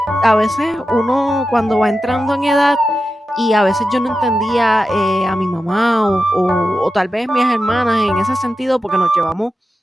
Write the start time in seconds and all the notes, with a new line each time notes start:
0.07 C#6, tabla na, tabla ge
0.47 tabla tin, tabla ge
0.68 tabla na
0.78 tabla ke
0.88 B5, tabla na, tabla ge
0.98 C#6
1.08 B5
1.28 A5, tabla na, tabla ge
1.48 G#5, tabla te
1.59 G#5, tabla ge
1.67 F#5, tabla tin, tabla ge
1.89 E5
2.07 F#5, tabla na, tabla ge
2.18 G#5
2.26 B5
2.47 A5, tabla na
2.57 B5
2.68 A#5, tabla na
2.83 A5
2.89 tabla tin
3.28 A5, tabla na
3.68 B5, tabla na, tabla ge
3.88 C#6
4.09 A5, tabla na, tabla ge
4.30 tabla ge
4.41 C#6
4.49 B5, tabla na, tabla ge
4.89 C#6, tabla na, tabla ge
5.29 tabla tin, tabla ge
5.69 D6, tabla na
6.02 E6
6.08 D6, tabla tin, tabla ge
6.42 D6
6.48 C#6, tabla na, tabla ge
7.28 D6, tabla na
7.61 E6
7.69 D6, tabla tin, tabla ge
8.08 C#6, tabla na, tabla ge
8.88 D6, tabla na
9.27 D6, tabla tin, tabla ge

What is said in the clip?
a veces uno cuando va entrando en edad y a veces yo no entendía eh, a mi mamá o, o, tal vez mis hermanas en ese sentido porque nos llevamos